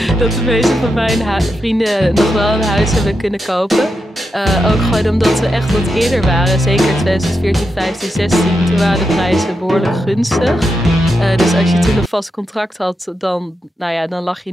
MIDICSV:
0, 0, Header, 1, 4, 480
1, 0, Start_track
1, 0, Tempo, 768246
1, 874, Time_signature, 4, 2, 24, 8
1, 7533, End_track
2, 0, Start_track
2, 0, Title_t, "Distorted electric guitar"
2, 0, Program_c, 0, 30
2, 60, Note_on_c, 0, 45, 93
2, 385, Note_off_c, 0, 45, 0
2, 388, Note_on_c, 0, 48, 102
2, 525, Note_off_c, 0, 48, 0
2, 532, Note_on_c, 0, 38, 66
2, 666, Note_off_c, 0, 38, 0
2, 674, Note_on_c, 0, 38, 67
2, 832, Note_off_c, 0, 38, 0
2, 1255, Note_on_c, 0, 38, 75
2, 1345, Note_off_c, 0, 38, 0
2, 1352, Note_on_c, 0, 38, 102
2, 1729, Note_off_c, 0, 38, 0
2, 1732, Note_on_c, 0, 45, 109
2, 1825, Note_off_c, 0, 45, 0
2, 1835, Note_on_c, 0, 38, 72
2, 1977, Note_off_c, 0, 38, 0
2, 2793, Note_on_c, 0, 41, 107
2, 2927, Note_off_c, 0, 41, 0
2, 2939, Note_on_c, 0, 46, 110
2, 3072, Note_off_c, 0, 46, 0
2, 3076, Note_on_c, 0, 41, 76
2, 3233, Note_off_c, 0, 41, 0
2, 3278, Note_on_c, 0, 48, 107
2, 3553, Note_off_c, 0, 48, 0
2, 3560, Note_on_c, 0, 43, 93
2, 3651, Note_off_c, 0, 43, 0
2, 3657, Note_on_c, 0, 41, 77
2, 3840, Note_off_c, 0, 41, 0
2, 3892, Note_on_c, 0, 48, 115
2, 4226, Note_off_c, 0, 48, 0
2, 4231, Note_on_c, 0, 50, 88
2, 4367, Note_off_c, 0, 50, 0
2, 4379, Note_on_c, 0, 41, 73
2, 4511, Note_off_c, 0, 41, 0
2, 4519, Note_on_c, 0, 41, 73
2, 4675, Note_off_c, 0, 41, 0
2, 5097, Note_on_c, 0, 41, 66
2, 5191, Note_off_c, 0, 41, 0
2, 5199, Note_on_c, 0, 41, 105
2, 5574, Note_off_c, 0, 41, 0
2, 5584, Note_on_c, 0, 48, 105
2, 5673, Note_off_c, 0, 48, 0
2, 5685, Note_on_c, 0, 41, 71
2, 5824, Note_off_c, 0, 41, 0
2, 6643, Note_on_c, 0, 46, 92
2, 6775, Note_off_c, 0, 46, 0
2, 6785, Note_on_c, 0, 52, 98
2, 6917, Note_off_c, 0, 52, 0
2, 6927, Note_on_c, 0, 46, 72
2, 7081, Note_off_c, 0, 46, 0
2, 7120, Note_on_c, 0, 53, 100
2, 7397, Note_off_c, 0, 53, 0
2, 7404, Note_on_c, 0, 48, 91
2, 7496, Note_off_c, 0, 48, 0
2, 7510, Note_on_c, 0, 46, 74
2, 7533, Note_off_c, 0, 46, 0
2, 7533, End_track
3, 0, Start_track
3, 0, Title_t, "Picked electric bass"
3, 0, Program_c, 1, 34
3, 54, Note_on_c, 1, 33, 81
3, 369, Note_off_c, 1, 33, 0
3, 399, Note_on_c, 1, 36, 105
3, 529, Note_off_c, 1, 36, 0
3, 538, Note_on_c, 1, 26, 72
3, 670, Note_off_c, 1, 26, 0
3, 686, Note_on_c, 1, 26, 88
3, 864, Note_off_c, 1, 26, 0
3, 1261, Note_on_c, 1, 26, 83
3, 1349, Note_off_c, 1, 26, 0
3, 1353, Note_on_c, 1, 26, 92
3, 1711, Note_off_c, 1, 26, 0
3, 1735, Note_on_c, 1, 33, 93
3, 1826, Note_off_c, 1, 33, 0
3, 1831, Note_on_c, 1, 26, 87
3, 1965, Note_off_c, 1, 26, 0
3, 2791, Note_on_c, 1, 29, 92
3, 2925, Note_off_c, 1, 29, 0
3, 2932, Note_on_c, 1, 34, 103
3, 3067, Note_off_c, 1, 34, 0
3, 3074, Note_on_c, 1, 29, 80
3, 3257, Note_off_c, 1, 29, 0
3, 3263, Note_on_c, 1, 36, 88
3, 3533, Note_off_c, 1, 36, 0
3, 3559, Note_on_c, 1, 31, 95
3, 3642, Note_off_c, 1, 31, 0
3, 3645, Note_on_c, 1, 29, 74
3, 3874, Note_off_c, 1, 29, 0
3, 3893, Note_on_c, 1, 36, 86
3, 4209, Note_off_c, 1, 36, 0
3, 4230, Note_on_c, 1, 38, 94
3, 4365, Note_off_c, 1, 38, 0
3, 4374, Note_on_c, 1, 29, 80
3, 4508, Note_off_c, 1, 29, 0
3, 4516, Note_on_c, 1, 29, 89
3, 4699, Note_off_c, 1, 29, 0
3, 5092, Note_on_c, 1, 29, 79
3, 5185, Note_off_c, 1, 29, 0
3, 5190, Note_on_c, 1, 29, 89
3, 5551, Note_off_c, 1, 29, 0
3, 5572, Note_on_c, 1, 36, 86
3, 5666, Note_off_c, 1, 36, 0
3, 5676, Note_on_c, 1, 29, 79
3, 5809, Note_off_c, 1, 29, 0
3, 6635, Note_on_c, 1, 34, 98
3, 6769, Note_off_c, 1, 34, 0
3, 6781, Note_on_c, 1, 40, 96
3, 6914, Note_off_c, 1, 40, 0
3, 6924, Note_on_c, 1, 34, 80
3, 7105, Note_off_c, 1, 34, 0
3, 7120, Note_on_c, 1, 41, 78
3, 7386, Note_off_c, 1, 41, 0
3, 7403, Note_on_c, 1, 36, 94
3, 7494, Note_off_c, 1, 36, 0
3, 7505, Note_on_c, 1, 34, 70
3, 7533, Note_off_c, 1, 34, 0
3, 7533, End_track
4, 0, Start_track
4, 0, Title_t, "Drums"
4, 54, Note_on_c, 9, 36, 104
4, 117, Note_off_c, 9, 36, 0
4, 192, Note_on_c, 9, 42, 64
4, 255, Note_off_c, 9, 42, 0
4, 391, Note_on_c, 9, 42, 100
4, 398, Note_on_c, 9, 38, 118
4, 454, Note_off_c, 9, 42, 0
4, 461, Note_off_c, 9, 38, 0
4, 678, Note_on_c, 9, 42, 80
4, 741, Note_off_c, 9, 42, 0
4, 873, Note_on_c, 9, 36, 106
4, 877, Note_on_c, 9, 42, 96
4, 936, Note_off_c, 9, 36, 0
4, 940, Note_off_c, 9, 42, 0
4, 1162, Note_on_c, 9, 42, 61
4, 1224, Note_off_c, 9, 42, 0
4, 1353, Note_on_c, 9, 42, 97
4, 1360, Note_on_c, 9, 38, 126
4, 1416, Note_off_c, 9, 42, 0
4, 1423, Note_off_c, 9, 38, 0
4, 1641, Note_on_c, 9, 42, 63
4, 1703, Note_off_c, 9, 42, 0
4, 1735, Note_on_c, 9, 36, 108
4, 1746, Note_on_c, 9, 38, 31
4, 1798, Note_off_c, 9, 36, 0
4, 1808, Note_off_c, 9, 38, 0
4, 1831, Note_on_c, 9, 36, 103
4, 1834, Note_on_c, 9, 42, 90
4, 1894, Note_off_c, 9, 36, 0
4, 1897, Note_off_c, 9, 42, 0
4, 2120, Note_on_c, 9, 42, 65
4, 2182, Note_off_c, 9, 42, 0
4, 2312, Note_on_c, 9, 42, 104
4, 2319, Note_on_c, 9, 38, 113
4, 2375, Note_off_c, 9, 42, 0
4, 2382, Note_off_c, 9, 38, 0
4, 2599, Note_on_c, 9, 42, 75
4, 2662, Note_off_c, 9, 42, 0
4, 2791, Note_on_c, 9, 36, 110
4, 2791, Note_on_c, 9, 42, 92
4, 2853, Note_off_c, 9, 42, 0
4, 2854, Note_off_c, 9, 36, 0
4, 2934, Note_on_c, 9, 36, 97
4, 2942, Note_on_c, 9, 38, 31
4, 2996, Note_off_c, 9, 36, 0
4, 3005, Note_off_c, 9, 38, 0
4, 3080, Note_on_c, 9, 42, 67
4, 3142, Note_off_c, 9, 42, 0
4, 3274, Note_on_c, 9, 42, 112
4, 3281, Note_on_c, 9, 38, 117
4, 3336, Note_off_c, 9, 42, 0
4, 3343, Note_off_c, 9, 38, 0
4, 3558, Note_on_c, 9, 36, 97
4, 3561, Note_on_c, 9, 42, 63
4, 3620, Note_off_c, 9, 36, 0
4, 3623, Note_off_c, 9, 42, 0
4, 3663, Note_on_c, 9, 38, 33
4, 3725, Note_off_c, 9, 38, 0
4, 3754, Note_on_c, 9, 42, 105
4, 3817, Note_off_c, 9, 42, 0
4, 3895, Note_on_c, 9, 36, 114
4, 3958, Note_off_c, 9, 36, 0
4, 4038, Note_on_c, 9, 42, 66
4, 4101, Note_off_c, 9, 42, 0
4, 4236, Note_on_c, 9, 42, 108
4, 4243, Note_on_c, 9, 38, 118
4, 4299, Note_off_c, 9, 42, 0
4, 4306, Note_off_c, 9, 38, 0
4, 4518, Note_on_c, 9, 42, 76
4, 4580, Note_off_c, 9, 42, 0
4, 4713, Note_on_c, 9, 36, 105
4, 4714, Note_on_c, 9, 42, 89
4, 4776, Note_off_c, 9, 36, 0
4, 4777, Note_off_c, 9, 42, 0
4, 4868, Note_on_c, 9, 38, 33
4, 4930, Note_off_c, 9, 38, 0
4, 5001, Note_on_c, 9, 42, 70
4, 5063, Note_off_c, 9, 42, 0
4, 5195, Note_on_c, 9, 42, 102
4, 5202, Note_on_c, 9, 38, 117
4, 5257, Note_off_c, 9, 42, 0
4, 5264, Note_off_c, 9, 38, 0
4, 5485, Note_on_c, 9, 42, 56
4, 5547, Note_off_c, 9, 42, 0
4, 5586, Note_on_c, 9, 38, 34
4, 5649, Note_off_c, 9, 38, 0
4, 5679, Note_on_c, 9, 38, 66
4, 5742, Note_off_c, 9, 38, 0
4, 5822, Note_on_c, 9, 38, 66
4, 5884, Note_off_c, 9, 38, 0
4, 6057, Note_on_c, 9, 48, 71
4, 6120, Note_off_c, 9, 48, 0
4, 6155, Note_on_c, 9, 47, 81
4, 6218, Note_off_c, 9, 47, 0
4, 6443, Note_on_c, 9, 43, 102
4, 6505, Note_off_c, 9, 43, 0
4, 6540, Note_on_c, 9, 43, 94
4, 6602, Note_off_c, 9, 43, 0
4, 6634, Note_on_c, 9, 42, 95
4, 6637, Note_on_c, 9, 36, 108
4, 6697, Note_off_c, 9, 42, 0
4, 6699, Note_off_c, 9, 36, 0
4, 6779, Note_on_c, 9, 36, 111
4, 6787, Note_on_c, 9, 38, 30
4, 6842, Note_off_c, 9, 36, 0
4, 6850, Note_off_c, 9, 38, 0
4, 6918, Note_on_c, 9, 42, 63
4, 6981, Note_off_c, 9, 42, 0
4, 7116, Note_on_c, 9, 42, 90
4, 7123, Note_on_c, 9, 38, 119
4, 7178, Note_off_c, 9, 42, 0
4, 7185, Note_off_c, 9, 38, 0
4, 7403, Note_on_c, 9, 42, 73
4, 7404, Note_on_c, 9, 36, 95
4, 7466, Note_off_c, 9, 36, 0
4, 7466, Note_off_c, 9, 42, 0
4, 7507, Note_on_c, 9, 38, 32
4, 7533, Note_off_c, 9, 38, 0
4, 7533, End_track
0, 0, End_of_file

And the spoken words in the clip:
Dat de meeste van mijn vrienden nog wel een huis hebben kunnen kopen. Eh, ook gewoon omdat we echt wat eerder waren. Zeker 2014, 15, 16. Toen waren de prijzen behoorlijk gunstig. Eh, dus als je toen een vast contract had, dan, nou ja, dan lag je